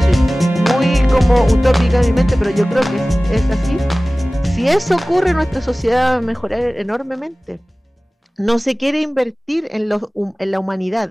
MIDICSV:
0, 0, Header, 1, 5, 480
1, 0, Start_track
1, 0, Tempo, 540541
1, 107, Time_signature, 4, 2, 24, 8
1, 9431, End_track
2, 0, Start_track
2, 0, Title_t, "String quartet"
2, 0, Program_c, 0, 48
2, 0, Note_on_c, 0, 65, 74
2, 106, Note_on_c, 0, 56, 86
2, 113, Note_on_c, 0, 72, 85
2, 2011, Note_off_c, 0, 72, 0
2, 2035, Note_on_c, 0, 73, 88
2, 3911, Note_off_c, 0, 56, 0
2, 3916, Note_off_c, 0, 65, 0
2, 3932, Note_off_c, 0, 73, 0
2, 3950, Note_on_c, 0, 65, 71
2, 3951, Note_on_c, 0, 70, 89
2, 7753, Note_off_c, 0, 65, 0
2, 7754, Note_off_c, 0, 70, 0
2, 9431, End_track
3, 0, Start_track
3, 0, Title_t, "Steel-string acoustic guitar"
3, 0, Program_c, 1, 25
3, 5, Note_on_c, 1, 49, 73
3, 98, Note_off_c, 1, 49, 0
3, 110, Note_on_c, 1, 48, 88
3, 230, Note_off_c, 1, 48, 0
3, 248, Note_on_c, 1, 49, 77
3, 340, Note_off_c, 1, 49, 0
3, 356, Note_on_c, 1, 53, 84
3, 480, Note_off_c, 1, 53, 0
3, 493, Note_on_c, 1, 53, 83
3, 582, Note_off_c, 1, 53, 0
3, 598, Note_on_c, 1, 48, 81
3, 721, Note_off_c, 1, 48, 0
3, 728, Note_on_c, 1, 53, 101
3, 820, Note_off_c, 1, 53, 0
3, 837, Note_on_c, 1, 48, 74
3, 960, Note_off_c, 1, 48, 0
3, 968, Note_on_c, 1, 49, 84
3, 1060, Note_off_c, 1, 49, 0
3, 1078, Note_on_c, 1, 53, 86
3, 1194, Note_off_c, 1, 53, 0
3, 1213, Note_on_c, 1, 49, 81
3, 1302, Note_off_c, 1, 49, 0
3, 1315, Note_on_c, 1, 48, 84
3, 1432, Note_off_c, 1, 48, 0
3, 1447, Note_on_c, 1, 49, 79
3, 1539, Note_off_c, 1, 49, 0
3, 1554, Note_on_c, 1, 53, 81
3, 1674, Note_off_c, 1, 53, 0
3, 1684, Note_on_c, 1, 53, 81
3, 1778, Note_off_c, 1, 53, 0
3, 1792, Note_on_c, 1, 48, 79
3, 1918, Note_off_c, 1, 48, 0
3, 1925, Note_on_c, 1, 53, 110
3, 2018, Note_off_c, 1, 53, 0
3, 2032, Note_on_c, 1, 48, 83
3, 2157, Note_off_c, 1, 48, 0
3, 2166, Note_on_c, 1, 49, 73
3, 2259, Note_off_c, 1, 49, 0
3, 2273, Note_on_c, 1, 53, 89
3, 2391, Note_off_c, 1, 53, 0
3, 2404, Note_on_c, 1, 49, 78
3, 2498, Note_off_c, 1, 49, 0
3, 2507, Note_on_c, 1, 48, 82
3, 2628, Note_off_c, 1, 48, 0
3, 2642, Note_on_c, 1, 49, 87
3, 2737, Note_off_c, 1, 49, 0
3, 2745, Note_on_c, 1, 53, 77
3, 2867, Note_off_c, 1, 53, 0
3, 2878, Note_on_c, 1, 53, 83
3, 2975, Note_off_c, 1, 53, 0
3, 2983, Note_on_c, 1, 48, 87
3, 3113, Note_off_c, 1, 48, 0
3, 3117, Note_on_c, 1, 53, 102
3, 3214, Note_off_c, 1, 53, 0
3, 3224, Note_on_c, 1, 48, 87
3, 3353, Note_off_c, 1, 48, 0
3, 3358, Note_on_c, 1, 49, 83
3, 3455, Note_off_c, 1, 49, 0
3, 3465, Note_on_c, 1, 53, 84
3, 3587, Note_off_c, 1, 53, 0
3, 3601, Note_on_c, 1, 49, 76
3, 3697, Note_off_c, 1, 49, 0
3, 3705, Note_on_c, 1, 48, 76
3, 3827, Note_off_c, 1, 48, 0
3, 3839, Note_on_c, 1, 49, 79
3, 3936, Note_off_c, 1, 49, 0
3, 3951, Note_on_c, 1, 53, 87
3, 4073, Note_off_c, 1, 53, 0
3, 4084, Note_on_c, 1, 53, 74
3, 4178, Note_off_c, 1, 53, 0
3, 4186, Note_on_c, 1, 46, 84
3, 4315, Note_off_c, 1, 46, 0
3, 4319, Note_on_c, 1, 53, 105
3, 4415, Note_off_c, 1, 53, 0
3, 4427, Note_on_c, 1, 46, 84
3, 4555, Note_off_c, 1, 46, 0
3, 4559, Note_on_c, 1, 49, 80
3, 4656, Note_off_c, 1, 49, 0
3, 4663, Note_on_c, 1, 53, 75
3, 4786, Note_off_c, 1, 53, 0
3, 4795, Note_on_c, 1, 49, 80
3, 4893, Note_off_c, 1, 49, 0
3, 4901, Note_on_c, 1, 46, 95
3, 5025, Note_off_c, 1, 46, 0
3, 5038, Note_on_c, 1, 49, 84
3, 5135, Note_off_c, 1, 49, 0
3, 5142, Note_on_c, 1, 53, 81
3, 5267, Note_off_c, 1, 53, 0
3, 5277, Note_on_c, 1, 53, 81
3, 5375, Note_off_c, 1, 53, 0
3, 5387, Note_on_c, 1, 46, 80
3, 5515, Note_off_c, 1, 46, 0
3, 5524, Note_on_c, 1, 53, 108
3, 5618, Note_off_c, 1, 53, 0
3, 5628, Note_on_c, 1, 46, 75
3, 5755, Note_off_c, 1, 46, 0
3, 5763, Note_on_c, 1, 49, 84
3, 5857, Note_off_c, 1, 49, 0
3, 5867, Note_on_c, 1, 53, 85
3, 5988, Note_off_c, 1, 53, 0
3, 6002, Note_on_c, 1, 49, 79
3, 6097, Note_off_c, 1, 49, 0
3, 6110, Note_on_c, 1, 46, 87
3, 6230, Note_off_c, 1, 46, 0
3, 6243, Note_on_c, 1, 49, 87
3, 6337, Note_off_c, 1, 49, 0
3, 6355, Note_on_c, 1, 53, 84
3, 6473, Note_off_c, 1, 53, 0
3, 6483, Note_on_c, 1, 53, 81
3, 6578, Note_off_c, 1, 53, 0
3, 6589, Note_on_c, 1, 46, 72
3, 6716, Note_off_c, 1, 46, 0
3, 6725, Note_on_c, 1, 53, 106
3, 6819, Note_off_c, 1, 53, 0
3, 6828, Note_on_c, 1, 46, 81
3, 6956, Note_off_c, 1, 46, 0
3, 6962, Note_on_c, 1, 49, 79
3, 7057, Note_off_c, 1, 49, 0
3, 7069, Note_on_c, 1, 46, 103
3, 7187, Note_off_c, 1, 46, 0
3, 7198, Note_on_c, 1, 46, 80
3, 7295, Note_off_c, 1, 46, 0
3, 7306, Note_on_c, 1, 58, 79
3, 7427, Note_off_c, 1, 58, 0
3, 7442, Note_on_c, 1, 49, 79
3, 7542, Note_off_c, 1, 49, 0
3, 7547, Note_on_c, 1, 54, 93
3, 7671, Note_off_c, 1, 54, 0
3, 7682, Note_on_c, 1, 54, 74
3, 7742, Note_off_c, 1, 54, 0
3, 9431, End_track
4, 0, Start_track
4, 0, Title_t, "Sub bass"
4, 0, Program_c, 2, 38
4, 4, Note_on_c, 2, 37, 88
4, 84, Note_off_c, 2, 37, 0
4, 109, Note_on_c, 2, 37, 106
4, 212, Note_off_c, 2, 37, 0
4, 827, Note_on_c, 2, 32, 109
4, 1019, Note_off_c, 2, 32, 0
4, 1069, Note_on_c, 2, 32, 85
4, 1393, Note_off_c, 2, 32, 0
4, 1442, Note_on_c, 2, 37, 77
4, 1873, Note_off_c, 2, 37, 0
4, 1922, Note_on_c, 2, 32, 104
4, 2003, Note_off_c, 2, 32, 0
4, 2026, Note_on_c, 2, 37, 113
4, 2130, Note_off_c, 2, 37, 0
4, 2745, Note_on_c, 2, 32, 102
4, 2938, Note_off_c, 2, 32, 0
4, 2984, Note_on_c, 2, 32, 86
4, 3311, Note_off_c, 2, 32, 0
4, 3360, Note_on_c, 2, 37, 79
4, 3792, Note_off_c, 2, 37, 0
4, 3842, Note_on_c, 2, 32, 106
4, 3923, Note_off_c, 2, 32, 0
4, 3942, Note_on_c, 2, 42, 108
4, 4048, Note_off_c, 2, 42, 0
4, 4668, Note_on_c, 2, 37, 105
4, 4860, Note_off_c, 2, 37, 0
4, 4902, Note_on_c, 2, 37, 86
4, 5230, Note_off_c, 2, 37, 0
4, 5278, Note_on_c, 2, 42, 75
4, 5711, Note_off_c, 2, 42, 0
4, 5760, Note_on_c, 2, 37, 98
4, 5843, Note_off_c, 2, 37, 0
4, 5861, Note_on_c, 2, 42, 108
4, 5968, Note_off_c, 2, 42, 0
4, 6583, Note_on_c, 2, 37, 106
4, 6777, Note_off_c, 2, 37, 0
4, 6820, Note_on_c, 2, 37, 88
4, 7056, Note_off_c, 2, 37, 0
4, 7062, Note_on_c, 2, 37, 107
4, 7168, Note_off_c, 2, 37, 0
4, 7546, Note_on_c, 2, 37, 111
4, 7651, Note_off_c, 2, 37, 0
4, 9431, End_track
5, 0, Start_track
5, 0, Title_t, "Drums"
5, 14, Note_on_c, 9, 46, 27
5, 18, Note_on_c, 9, 69, 33
5, 103, Note_off_c, 9, 46, 0
5, 106, Note_off_c, 9, 69, 0
5, 110, Note_on_c, 9, 36, 113
5, 120, Note_on_c, 9, 46, 71
5, 123, Note_on_c, 9, 69, 50
5, 199, Note_off_c, 9, 36, 0
5, 208, Note_off_c, 9, 46, 0
5, 212, Note_off_c, 9, 69, 0
5, 252, Note_on_c, 9, 46, 45
5, 255, Note_on_c, 9, 69, 25
5, 340, Note_off_c, 9, 46, 0
5, 344, Note_off_c, 9, 69, 0
5, 359, Note_on_c, 9, 69, 81
5, 448, Note_off_c, 9, 69, 0
5, 491, Note_on_c, 9, 69, 32
5, 580, Note_off_c, 9, 69, 0
5, 595, Note_on_c, 9, 39, 100
5, 595, Note_on_c, 9, 46, 65
5, 599, Note_on_c, 9, 69, 43
5, 684, Note_off_c, 9, 39, 0
5, 684, Note_off_c, 9, 46, 0
5, 687, Note_off_c, 9, 69, 0
5, 729, Note_on_c, 9, 46, 42
5, 733, Note_on_c, 9, 69, 24
5, 818, Note_off_c, 9, 46, 0
5, 822, Note_off_c, 9, 69, 0
5, 840, Note_on_c, 9, 69, 85
5, 929, Note_off_c, 9, 69, 0
5, 970, Note_on_c, 9, 46, 30
5, 974, Note_on_c, 9, 69, 31
5, 1059, Note_off_c, 9, 46, 0
5, 1062, Note_off_c, 9, 69, 0
5, 1070, Note_on_c, 9, 36, 127
5, 1075, Note_on_c, 9, 46, 67
5, 1078, Note_on_c, 9, 69, 48
5, 1159, Note_off_c, 9, 36, 0
5, 1164, Note_off_c, 9, 46, 0
5, 1167, Note_off_c, 9, 69, 0
5, 1211, Note_on_c, 9, 46, 50
5, 1214, Note_on_c, 9, 69, 24
5, 1299, Note_off_c, 9, 46, 0
5, 1303, Note_off_c, 9, 69, 0
5, 1310, Note_on_c, 9, 36, 116
5, 1320, Note_on_c, 9, 69, 88
5, 1399, Note_off_c, 9, 36, 0
5, 1409, Note_off_c, 9, 69, 0
5, 1452, Note_on_c, 9, 46, 30
5, 1456, Note_on_c, 9, 69, 33
5, 1541, Note_off_c, 9, 46, 0
5, 1544, Note_off_c, 9, 69, 0
5, 1554, Note_on_c, 9, 39, 89
5, 1554, Note_on_c, 9, 46, 69
5, 1558, Note_on_c, 9, 69, 42
5, 1643, Note_off_c, 9, 39, 0
5, 1643, Note_off_c, 9, 46, 0
5, 1647, Note_off_c, 9, 69, 0
5, 1691, Note_on_c, 9, 46, 41
5, 1695, Note_on_c, 9, 69, 23
5, 1780, Note_off_c, 9, 46, 0
5, 1783, Note_off_c, 9, 69, 0
5, 1788, Note_on_c, 9, 36, 65
5, 1799, Note_on_c, 9, 69, 82
5, 1877, Note_off_c, 9, 36, 0
5, 1888, Note_off_c, 9, 69, 0
5, 1932, Note_on_c, 9, 69, 35
5, 2021, Note_off_c, 9, 69, 0
5, 2027, Note_on_c, 9, 36, 114
5, 2031, Note_on_c, 9, 46, 73
5, 2035, Note_on_c, 9, 69, 46
5, 2116, Note_off_c, 9, 36, 0
5, 2120, Note_off_c, 9, 46, 0
5, 2123, Note_off_c, 9, 69, 0
5, 2168, Note_on_c, 9, 46, 50
5, 2172, Note_on_c, 9, 69, 22
5, 2257, Note_off_c, 9, 46, 0
5, 2260, Note_off_c, 9, 69, 0
5, 2277, Note_on_c, 9, 69, 80
5, 2366, Note_off_c, 9, 69, 0
5, 2412, Note_on_c, 9, 69, 31
5, 2501, Note_off_c, 9, 69, 0
5, 2513, Note_on_c, 9, 39, 100
5, 2513, Note_on_c, 9, 46, 65
5, 2517, Note_on_c, 9, 69, 43
5, 2602, Note_off_c, 9, 39, 0
5, 2602, Note_off_c, 9, 46, 0
5, 2606, Note_off_c, 9, 69, 0
5, 2646, Note_on_c, 9, 46, 44
5, 2650, Note_on_c, 9, 69, 20
5, 2735, Note_off_c, 9, 46, 0
5, 2739, Note_off_c, 9, 69, 0
5, 2746, Note_on_c, 9, 36, 60
5, 2755, Note_on_c, 9, 69, 82
5, 2835, Note_off_c, 9, 36, 0
5, 2844, Note_off_c, 9, 69, 0
5, 2890, Note_on_c, 9, 46, 30
5, 2893, Note_on_c, 9, 69, 32
5, 2978, Note_off_c, 9, 46, 0
5, 2982, Note_off_c, 9, 69, 0
5, 2985, Note_on_c, 9, 36, 122
5, 2995, Note_on_c, 9, 46, 70
5, 2998, Note_on_c, 9, 69, 46
5, 3074, Note_off_c, 9, 36, 0
5, 3084, Note_off_c, 9, 46, 0
5, 3087, Note_off_c, 9, 69, 0
5, 3130, Note_on_c, 9, 46, 51
5, 3134, Note_on_c, 9, 69, 24
5, 3219, Note_off_c, 9, 46, 0
5, 3222, Note_off_c, 9, 69, 0
5, 3234, Note_on_c, 9, 69, 77
5, 3323, Note_off_c, 9, 69, 0
5, 3370, Note_on_c, 9, 46, 31
5, 3373, Note_on_c, 9, 69, 31
5, 3459, Note_off_c, 9, 46, 0
5, 3462, Note_off_c, 9, 69, 0
5, 3472, Note_on_c, 9, 39, 94
5, 3472, Note_on_c, 9, 46, 72
5, 3476, Note_on_c, 9, 69, 43
5, 3561, Note_off_c, 9, 39, 0
5, 3561, Note_off_c, 9, 46, 0
5, 3565, Note_off_c, 9, 69, 0
5, 3607, Note_on_c, 9, 46, 42
5, 3610, Note_on_c, 9, 69, 23
5, 3696, Note_off_c, 9, 46, 0
5, 3699, Note_off_c, 9, 69, 0
5, 3717, Note_on_c, 9, 69, 68
5, 3806, Note_off_c, 9, 69, 0
5, 3852, Note_on_c, 9, 69, 32
5, 3941, Note_off_c, 9, 69, 0
5, 3943, Note_on_c, 9, 36, 105
5, 3951, Note_on_c, 9, 46, 74
5, 3955, Note_on_c, 9, 69, 44
5, 4032, Note_off_c, 9, 36, 0
5, 4040, Note_off_c, 9, 46, 0
5, 4044, Note_off_c, 9, 69, 0
5, 4086, Note_on_c, 9, 46, 48
5, 4089, Note_on_c, 9, 69, 21
5, 4175, Note_off_c, 9, 46, 0
5, 4178, Note_off_c, 9, 69, 0
5, 4193, Note_on_c, 9, 69, 79
5, 4282, Note_off_c, 9, 69, 0
5, 4328, Note_on_c, 9, 69, 33
5, 4417, Note_off_c, 9, 69, 0
5, 4431, Note_on_c, 9, 39, 100
5, 4431, Note_on_c, 9, 46, 67
5, 4434, Note_on_c, 9, 69, 42
5, 4519, Note_off_c, 9, 39, 0
5, 4519, Note_off_c, 9, 46, 0
5, 4523, Note_off_c, 9, 69, 0
5, 4566, Note_on_c, 9, 46, 48
5, 4570, Note_on_c, 9, 69, 21
5, 4655, Note_off_c, 9, 46, 0
5, 4659, Note_off_c, 9, 69, 0
5, 4676, Note_on_c, 9, 69, 78
5, 4765, Note_off_c, 9, 69, 0
5, 4809, Note_on_c, 9, 46, 34
5, 4812, Note_on_c, 9, 69, 33
5, 4897, Note_off_c, 9, 46, 0
5, 4901, Note_off_c, 9, 69, 0
5, 4902, Note_on_c, 9, 36, 118
5, 4914, Note_on_c, 9, 46, 73
5, 4918, Note_on_c, 9, 69, 45
5, 4991, Note_off_c, 9, 36, 0
5, 5003, Note_off_c, 9, 46, 0
5, 5006, Note_off_c, 9, 69, 0
5, 5048, Note_on_c, 9, 46, 52
5, 5051, Note_on_c, 9, 69, 22
5, 5137, Note_off_c, 9, 46, 0
5, 5140, Note_off_c, 9, 69, 0
5, 5142, Note_on_c, 9, 36, 112
5, 5155, Note_on_c, 9, 69, 81
5, 5231, Note_off_c, 9, 36, 0
5, 5244, Note_off_c, 9, 69, 0
5, 5285, Note_on_c, 9, 46, 33
5, 5288, Note_on_c, 9, 69, 30
5, 5374, Note_off_c, 9, 46, 0
5, 5377, Note_off_c, 9, 69, 0
5, 5391, Note_on_c, 9, 39, 94
5, 5391, Note_on_c, 9, 46, 69
5, 5394, Note_on_c, 9, 69, 45
5, 5479, Note_off_c, 9, 39, 0
5, 5479, Note_off_c, 9, 46, 0
5, 5483, Note_off_c, 9, 69, 0
5, 5526, Note_on_c, 9, 46, 46
5, 5529, Note_on_c, 9, 69, 23
5, 5615, Note_off_c, 9, 46, 0
5, 5618, Note_off_c, 9, 69, 0
5, 5621, Note_on_c, 9, 36, 63
5, 5635, Note_on_c, 9, 69, 75
5, 5710, Note_off_c, 9, 36, 0
5, 5723, Note_off_c, 9, 69, 0
5, 5771, Note_on_c, 9, 69, 34
5, 5859, Note_off_c, 9, 69, 0
5, 5861, Note_on_c, 9, 36, 114
5, 5870, Note_on_c, 9, 46, 78
5, 5873, Note_on_c, 9, 69, 48
5, 5950, Note_off_c, 9, 36, 0
5, 5959, Note_off_c, 9, 46, 0
5, 5962, Note_off_c, 9, 69, 0
5, 6002, Note_on_c, 9, 46, 23
5, 6006, Note_on_c, 9, 69, 22
5, 6026, Note_off_c, 9, 46, 0
5, 6026, Note_on_c, 9, 46, 26
5, 6056, Note_off_c, 9, 46, 0
5, 6056, Note_on_c, 9, 46, 28
5, 6080, Note_off_c, 9, 46, 0
5, 6080, Note_on_c, 9, 46, 31
5, 6094, Note_off_c, 9, 69, 0
5, 6109, Note_off_c, 9, 46, 0
5, 6109, Note_on_c, 9, 46, 35
5, 6112, Note_on_c, 9, 69, 79
5, 6142, Note_off_c, 9, 46, 0
5, 6142, Note_on_c, 9, 46, 36
5, 6179, Note_off_c, 9, 46, 0
5, 6179, Note_on_c, 9, 46, 41
5, 6201, Note_off_c, 9, 69, 0
5, 6215, Note_off_c, 9, 46, 0
5, 6215, Note_on_c, 9, 46, 44
5, 6253, Note_on_c, 9, 69, 32
5, 6304, Note_off_c, 9, 46, 0
5, 6342, Note_off_c, 9, 69, 0
5, 6352, Note_on_c, 9, 39, 103
5, 6352, Note_on_c, 9, 46, 66
5, 6356, Note_on_c, 9, 69, 46
5, 6441, Note_off_c, 9, 39, 0
5, 6441, Note_off_c, 9, 46, 0
5, 6445, Note_off_c, 9, 69, 0
5, 6488, Note_on_c, 9, 46, 50
5, 6491, Note_on_c, 9, 69, 21
5, 6577, Note_off_c, 9, 46, 0
5, 6580, Note_off_c, 9, 69, 0
5, 6582, Note_on_c, 9, 36, 57
5, 6598, Note_on_c, 9, 69, 85
5, 6671, Note_off_c, 9, 36, 0
5, 6687, Note_off_c, 9, 69, 0
5, 6726, Note_on_c, 9, 46, 34
5, 6730, Note_on_c, 9, 69, 35
5, 6815, Note_off_c, 9, 46, 0
5, 6819, Note_off_c, 9, 69, 0
5, 6822, Note_on_c, 9, 36, 121
5, 6830, Note_on_c, 9, 46, 71
5, 6833, Note_on_c, 9, 69, 43
5, 6911, Note_off_c, 9, 36, 0
5, 6919, Note_off_c, 9, 46, 0
5, 6922, Note_off_c, 9, 69, 0
5, 6970, Note_on_c, 9, 46, 53
5, 6973, Note_on_c, 9, 69, 23
5, 7059, Note_off_c, 9, 46, 0
5, 7062, Note_off_c, 9, 69, 0
5, 7076, Note_on_c, 9, 69, 83
5, 7165, Note_off_c, 9, 69, 0
5, 7209, Note_on_c, 9, 46, 34
5, 7212, Note_on_c, 9, 69, 33
5, 7297, Note_off_c, 9, 46, 0
5, 7301, Note_off_c, 9, 69, 0
5, 7313, Note_on_c, 9, 39, 107
5, 7313, Note_on_c, 9, 46, 70
5, 7316, Note_on_c, 9, 69, 43
5, 7401, Note_off_c, 9, 39, 0
5, 7401, Note_off_c, 9, 46, 0
5, 7405, Note_off_c, 9, 69, 0
5, 7446, Note_on_c, 9, 46, 45
5, 7449, Note_on_c, 9, 69, 21
5, 7535, Note_off_c, 9, 46, 0
5, 7538, Note_off_c, 9, 69, 0
5, 7556, Note_on_c, 9, 69, 79
5, 7645, Note_off_c, 9, 69, 0
5, 7689, Note_on_c, 9, 46, 32
5, 7692, Note_on_c, 9, 69, 31
5, 7778, Note_off_c, 9, 46, 0
5, 7781, Note_off_c, 9, 69, 0
5, 9431, End_track
0, 0, End_of_file